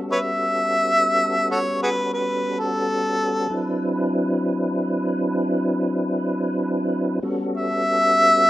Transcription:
Already playing: G3 B3 C#4 F#4 A4
0.12 B4 C#5 E5
1.51 F#4 A4 C#5
1.83 F#4 G#4 B4
2.14 B4
2.60 A4
3.50 F#3 C4 D4 E4 B4
7.22 G3 B3 C#4 F#4 A4
7.57 E5

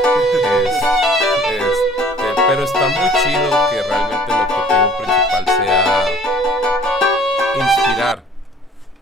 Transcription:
Already playing: B4
0.04 D4 B4 D5 F#5
0.43 D4 B4 D5 F#5
0.65 F#5
0.82 D4 B4 D5 F#5
1.02 D4 B4 D5 E5 F#5
1.20 E4 G4 B4 D5 E5
1.44 A4
1.59 E4 G4 B4 E5
1.98 E4 G4 B4 E5
2.18 E4 G4 B4 C#5 E5
2.37 F#4 A#4 C#5 E5
2.74 F#4 A#4 C#5 E5
2.95 F#4 A#4 C#5 E5 F#5
3.13 F#4 A#4 C#5 E5
3.34 F#4 A#4 C#5 D5 E5
3.51 D4 B4 D5 F#5
3.91 D4 B4 D5 F#5
4.11 D4 B4 D5 F#5
4.30 D4 B4 D5 F#5
4.49 D4 B4 C#5 D5 F#5
4.69 F#4 A4 C#5 F#5
5.04 F#4 F#5
5.08 A4 C#5 E5 F#5
5.29 F#5
5.46 F#4 A4 C#5 F#5
5.67 F#4 A4 C#5 E5 F#5
5.85 D4 B4 D5 F#5
6.07 A4
6.24 D4 B4 D5 F#5
6.44 D4 B4 D5 F#5
6.63 D4 B4 D5 F#5
6.83 D4 B4 C#5 D5 F#5
7.01 E4 G4 C#5 G5
7.38 E4 G4 C#5 G5
7.59 E4 G4 C#5 G5
7.77 E4 G4 C#5 G5
7.84 A5
7.90 G5
7.99 E4 G4 C#5 G5
8.05 G5

